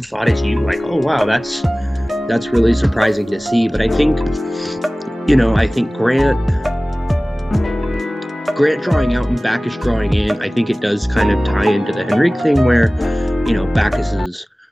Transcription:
0.25 0.70 C#2 loud
0.25 3.86 C#4 medium
0.25 3.88 C#4 medium
0.25 3.87 D#4 medium
0.25 3.87 F4 medium
0.25 3.88 F4 medium
0.25 kick loud
0.25 shaker medium
0.29 3.88 G#3 medium
0.29 3.88 G#4 medium
0.29 3.89 C#5 medium
0.29 closed hi-hat medium
0.56 high woodblock medium
0.72 closed hi-hat medium
0.72 shaker soft
1.02 closed hi-hat medium
1.18 snare loud
1.18 closed hi-hat medium
1.18 shaker medium
1.64 2.06 C2 loud
1.64 1.75 F5 loud
1.64 kick loud
1.64 closed hi-hat medium
1.64 shaker soft
1.96 closed hi-hat medium
2.09 3.03 D#5 medium
2.09 closed hi-hat medium
2.09 shaker medium
2.54 2.97 C2 medium
2.54 closed hi-hat medium
2.54 high woodblock medium
2.54 shaker soft
2.84 kick loud
2.84 closed hi-hat medium
3.00 3.10 C#5 medium
3.00 snare loud
3.00 closed hi-hat medium
3.00 shaker medium
3.29 closed hi-hat soft
3.46 4.33 F5 medium
3.46 closed hi-hat medium
3.46 shaker medium
3.74 3.90 E1 medium
3.74 closed hi-hat soft
3.88 7.51 F3 medium
3.88 7.49 A3 medium
3.88 9.32 C4 medium
3.88 7.50 D#4 medium
3.88 7.51 F4 medium
3.88 7.51 G4 medium
3.88 7.50 A4 medium
3.88 shaker medium
3.92 4.34 F1 loud
3.92 7.51 G4 medium
3.92 7.52 C5 medium
3.92 closed hi-hat medium
4.20 high woodblock medium
4.36 closed hi-hat medium
4.36 shaker soft
4.65 closed hi-hat medium
4.82 snare loud
4.82 closed hi-hat medium
4.82 shaker medium
5.28 5.70 A1 medium
5.28 closed hi-hat medium
5.28 shaker soft
5.56 kick medium
5.56 closed hi-hat medium
5.73 closed hi-hat medium
5.73 shaker medium
6.18 6.61 A1 medium
6.18 6.61 A5 medium
6.18 closed hi-hat medium
6.18 high woodblock medium
6.18 shaker soft
6.48 kick loud
6.48 closed hi-hat medium
6.64 7.12 F1 loud
6.64 7.06 F5 medium
6.64 snare loud
6.64 closed hi-hat medium
6.64 shaker medium
6.93 closed hi-hat soft
7.09 7.52 D#1 medium
7.09 7.52 D5 medium
7.09 kick medium
7.09 closed hi-hat medium
7.09 shaker medium
7.39 closed hi-hat soft
7.51 11.12 G#3 medium
7.51 11.13 D#4 medium
7.51 11.14 E4 medium
7.51 shaker medium
7.55 7.97 E1 loud
7.55 11.15 E3 medium
7.55 11.15 F#4 medium
7.55 11.15 G#4 medium
7.55 7.64 A#4 medium
7.55 kick loud
7.55 closed hi-hat medium
7.64 11.19 B4 medium
7.83 high woodblock medium
7.99 closed hi-hat medium
7.99 shaker medium
8.29 closed hi-hat medium
8.45 snare loud
8.45 closed hi-hat medium
8.45 shaker medium
8.87 8.92 D5 medium
8.87 shaker medium
8.91 9.34 G#1 medium
8.91 11.15 D#5 loud
8.91 kick loud
8.91 closed hi-hat medium
9.23 closed hi-hat medium
9.36 11.16 B3 medium
9.36 closed hi-hat medium
9.36 shaker medium
9.81 10.25 G#1 medium
9.81 closed hi-hat medium
9.81 high woodblock medium
9.81 shaker soft
10.12 kick loud
10.12 closed hi-hat medium
10.28 snare loud
10.28 closed hi-hat medium
10.28 shaker medium
10.57 closed hi-hat soft
10.73 closed hi-hat medium
10.73 shaker medium
11.02 11.18 B1 loud
11.02 closed hi-hat soft
11.16 11.61 C2 loud
11.16 12.98 C3 medium
11.16 12.95 A#3 medium
11.16 12.98 A#3 medium
11.16 12.96 C4 medium
11.16 11.27 C#4 soft
11.16 14.26 D#4 medium
11.16 12.98 F#4 medium
11.16 shaker medium
11.20 12.98 F#4 medium
11.20 12.98 C5 medium
11.20 11.62 A#5 medium
11.20 closed hi-hat medium
11.25 12.99 D#4 medium
11.48 high woodblock medium
11.63 12.08 G#5 loud
11.63 closed hi-hat medium
11.63 high woodblock medium
11.63 shaker medium
11.93 closed hi-hat medium
12.09 12.17 F#5 medium
12.09 snare loud
12.09 closed hi-hat medium
12.09 shaker medium
12.32 12.38 F#5 medium
12.39 12.55 F5 medium
12.39 closed hi-hat soft
12.55 12.97 D#2 medium
12.55 14.26 D#5 loud
12.55 closed hi-hat medium
12.55 shaker soft
12.83 kick medium
12.83 closed hi-hat medium
12.98 13.43 F1 loud
12.98 14.26 F3 medium
12.98 14.26 A3 medium
12.98 14.26 C4 medium
12.98 14.26 D#4 medium
12.98 14.26 A4 medium
12.98 closed hi-hat medium
12.98 shaker medium
13.03 14.26 F4 medium
13.03 14.26 C5 medium
13.28 closed hi-hat soft
13.46 13.88 F1 medium
13.46 closed hi-hat medium
13.46 high woodblock medium
13.46 shaker soft
13.75 kick loud
13.75 closed hi-hat medium
13.91 14.26 G#1 medium
13.91 14.18 F5 medium
13.91 snare loud
13.91 closed hi-hat medium
13.91 shaker medium
14.19 14.26 A5 medium

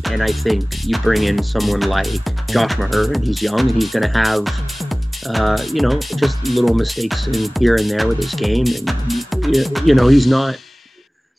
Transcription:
0.06 kick loud
0.06 clap loud
0.06 closed hi-hat medium
0.06 shaker soft
0.17 closed hi-hat medium
0.17 mid tom medium
0.28 0.44 D2 medium
0.28 open hi-hat loud
0.28 shaker medium
0.39 closed hi-hat soft
0.39 shaker soft
0.50 kick loud
0.50 closed hi-hat medium
0.50 shaker soft
0.61 closed hi-hat soft
0.72 0.88 D1 medium
0.72 open hi-hat loud
0.72 shaker medium
0.83 closed hi-hat medium
0.83 shaker soft
0.94 kick loud
0.94 clap loud
0.94 closed hi-hat medium
0.94 shaker soft
1.05 closed hi-hat medium
1.05 mid tom medium
1.16 1.32 D2 medium
1.16 open hi-hat loud
1.16 shaker medium
1.27 closed hi-hat soft
1.27 mid tom medium
1.27 shaker soft
1.38 kick loud
1.38 closed hi-hat medium
1.38 shaker soft
1.49 closed hi-hat soft
1.60 1.76 A1 loud
1.60 open hi-hat loud
1.60 shaker medium
1.71 closed hi-hat medium
1.71 shaker soft
1.82 kick loud
1.82 clap loud
1.82 closed hi-hat medium
1.82 shaker soft
1.93 closed hi-hat soft
1.93 mid tom medium
2.04 2.20 A1 medium
2.04 open hi-hat loud
2.04 shaker medium
2.15 closed hi-hat soft
2.15 shaker soft
2.26 kick loud
2.26 closed hi-hat medium
2.26 shaker soft
2.37 clap soft
2.37 closed hi-hat soft
2.48 2.64 A2 medium
2.48 open hi-hat loud
2.48 shaker medium
2.60 closed hi-hat soft
2.60 mid tom medium
2.60 shaker soft
2.71 kick loud
2.71 clap loud
2.71 closed hi-hat medium
2.71 shaker soft
2.82 closed hi-hat medium
2.93 3.08 A1 medium
2.93 open hi-hat loud
2.93 shaker medium
3.04 closed hi-hat soft
3.04 shaker soft
3.15 kick loud
3.15 closed hi-hat medium
3.15 shaker soft
3.26 closed hi-hat soft
3.37 open hi-hat loud
3.37 shaker medium
3.48 closed hi-hat soft
3.48 shaker soft
3.59 kick loud
3.59 clap loud
3.59 closed hi-hat medium
3.59 shaker soft
3.70 closed hi-hat medium
3.70 mid tom medium
3.81 open hi-hat loud
3.81 shaker medium
3.92 closed hi-hat soft
3.92 shaker soft
4.03 kick loud
4.03 closed hi-hat medium
4.03 shaker soft
4.14 closed hi-hat medium
4.25 open hi-hat loud
4.25 shaker medium
4.36 closed hi-hat soft
4.36 shaker soft
4.47 kick loud
4.47 clap loud
4.47 closed hi-hat medium
4.47 shaker soft
4.58 closed hi-hat medium
4.58 mid tom medium
4.69 open hi-hat loud
4.69 shaker medium
4.80 closed hi-hat soft
4.80 mid tom medium
4.80 shaker soft
4.91 kick loud
4.91 closed hi-hat medium
4.91 shaker soft
5.02 closed hi-hat medium
5.13 open hi-hat loud
5.13 shaker medium
5.24 closed hi-hat medium
5.24 shaker soft
5.35 kick loud
5.35 clap loud
5.35 closed hi-hat medium
5.35 shaker soft
5.46 closed hi-hat medium
5.46 mid tom medium
5.57 open hi-hat loud
5.57 shaker medium
5.68 closed hi-hat medium
5.68 shaker soft
5.79 kick loud
5.79 closed hi-hat medium
5.79 shaker soft
5.90 clap soft
5.90 closed hi-hat medium
6.02 open hi-hat loud
6.02 shaker medium
6.13 closed hi-hat medium
6.13 mid tom medium
6.13 shaker soft
6.23 kick loud
6.23 clap loud
6.23 closed hi-hat medium
6.23 shaker soft
6.34 closed hi-hat medium
6.45 open hi-hat loud
6.45 shaker medium
6.57 closed hi-hat medium
6.57 shaker soft
6.68 kick loud
6.68 closed hi-hat medium
6.68 shaker soft
6.79 closed hi-hat medium
6.90 open hi-hat loud
6.90 shaker medium
7.01 closed hi-hat medium
7.01 shaker soft
7.12 kick loud
7.12 clap loud
7.12 closed hi-hat medium
7.12 shaker soft
7.23 closed hi-hat medium
7.23 mid tom medium
7.34 open hi-hat loud
7.34 shaker medium
7.45 closed hi-hat medium
7.45 shaker soft
7.56 kick loud
7.56 closed hi-hat medium
7.56 shaker soft
7.67 closed hi-hat medium
7.78 open hi-hat loud
7.78 shaker medium
7.89 closed hi-hat medium
7.89 shaker soft
8.00 kick loud
8.00 clap loud
8.00 closed hi-hat medium
8.00 shaker soft
8.11 closed hi-hat medium
8.11 mid tom medium
8.22 open hi-hat medium
8.22 shaker medium
8.33 closed hi-hat medium
8.33 mid tom medium
8.33 shaker soft
8.44 kick loud
8.44 closed hi-hat loud
8.44 shaker soft
8.55 closed hi-hat medium
8.66 open hi-hat loud
8.66 shaker medium
8.77 closed hi-hat medium
8.77 shaker soft
8.88 kick loud
8.88 clap loud
8.88 closed hi-hat loud
8.88 shaker soft
8.99 closed hi-hat medium
8.99 mid tom medium
9.10 open hi-hat loud
9.10 shaker medium
9.21 closed hi-hat medium
9.21 shaker soft
9.32 kick loud
9.32 closed hi-hat medium
9.32 shaker soft
9.43 clap soft
9.43 closed hi-hat medium
9.54 open hi-hat loud
9.54 shaker medium
9.65 closed hi-hat medium
9.65 mid tom medium
9.65 shaker soft
9.76 kick loud
9.76 clap loud
9.76 closed hi-hat medium
9.76 shaker soft
9.87 closed hi-hat medium
9.98 10.19 A1 loud
9.98 kick loud
9.98 crash medium

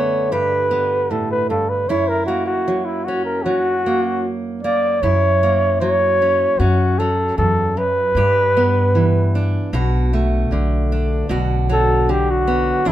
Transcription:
0.00 0.28 F#2 medium
0.00 2.67 D3 soft
0.00 0.29 A3 soft
0.00 0.28 B3 soft
0.00 0.32 D4 medium
0.00 0.34 C#5 medium
0.32 1.49 G2 medium
0.32 1.85 G4 soft
0.32 1.12 B4 medium
0.71 1.84 B3 soft
1.10 1.50 A2 soft
1.10 1.30 A4 medium
1.31 1.49 B4 medium
1.50 1.89 G2 soft
1.50 1.71 A4 medium
1.69 1.90 B4 medium
1.89 4.99 F#2 medium
1.89 4.99 E4 medium
1.89 2.10 C#5 medium
2.08 2.26 A#4 medium
2.26 3.85 A#3 soft
2.26 2.46 F#4 medium
2.46 2.86 F#4 medium
2.68 3.45 F#3 soft
2.85 3.06 E4 medium
3.05 4.25 C#4 soft
3.05 3.24 F#4 medium
3.25 3.45 A#4 medium
3.44 4.98 F#3 soft
3.44 4.36 F#4 medium
3.86 4.63 A#3 soft
4.63 4.99 A#3 soft
4.63 5.03 D5 medium
5.02 6.43 F#2 medium
5.02 6.55 F#2 medium
5.02 6.56 E4 medium
5.02 5.80 C#5 medium
5.43 6.56 A#3 soft
5.80 6.55 F#3 soft
5.80 6.61 C#5 medium
6.22 6.56 C#4 soft
6.59 7.30 F#2 medium
6.59 7.37 F#2 medium
6.59 8.13 C#4 soft
6.59 7.00 F#4 medium
6.98 8.17 F#3 soft
6.98 7.37 A4 medium
7.38 7.77 E2 soft
7.38 8.08 F#2 medium
7.38 7.79 A4 medium
7.77 8.16 F#2 soft
7.77 9.35 B4 medium
8.15 9.56 G2 medium
8.15 9.69 G2 medium
8.15 9.69 G4 medium
8.57 10.13 B3 soft
8.95 9.69 E3 soft
9.35 10.92 D4 soft
9.73 10.43 B1 medium
9.73 10.52 B2 medium
9.73 11.26 F#4 medium
10.13 11.26 A3 soft
10.51 11.21 B1 medium
10.51 12.08 D3 medium
10.92 12.47 D4 soft
11.29 12.70 B1 medium
11.29 12.08 B2 medium
11.29 12.82 F#4 medium
11.69 12.87 F#3 soft
11.69 12.12 A4 medium
12.09 12.92 D3 medium
12.09 12.32 G4 medium
12.30 12.89 F#4 medium
12.47 12.82 B3 soft
12.85 12.92 E2 medium
12.85 12.92 D4 medium
12.85 12.92 E4 medium

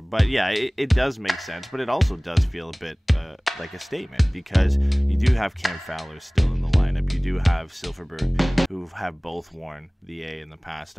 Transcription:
0.19 kick loud
0.19 closed hi-hat soft
0.56 closed hi-hat soft
0.90 kick medium
0.90 closed hi-hat medium
1.29 finger snap medium
1.29 closed hi-hat medium
1.63 closed hi-hat soft
2.01 kick medium
2.01 closed hi-hat medium
2.37 kick loud
2.37 closed hi-hat soft
2.73 closed hi-hat soft
3.08 kick medium
3.08 closed hi-hat medium
3.46 finger snap medium
3.46 closed hi-hat medium
3.81 closed hi-hat soft
4.19 kick medium
4.19 closed hi-hat medium
4.55 5.25 C#2 medium
4.55 kick loud
4.55 closed hi-hat medium
4.92 closed hi-hat soft
5.26 5.36 F1 soft
5.26 kick medium
5.26 closed hi-hat medium
5.64 finger snap medium
5.64 closed hi-hat medium
5.99 closed hi-hat soft
6.38 6.71 F1 medium
6.38 kick medium
6.38 closed hi-hat medium
6.73 7.43 F#1 medium
6.73 kick loud
6.73 closed hi-hat medium
7.10 closed hi-hat soft
7.45 7.54 F1 soft
7.45 kick medium
7.45 closed hi-hat medium
7.84 7.92 F1 soft
7.84 closed hi-hat medium
8.19 8.66 F1 medium
8.19 closed hi-hat soft
8.39 snare medium
8.58 snare medium
8.58 closed hi-hat medium

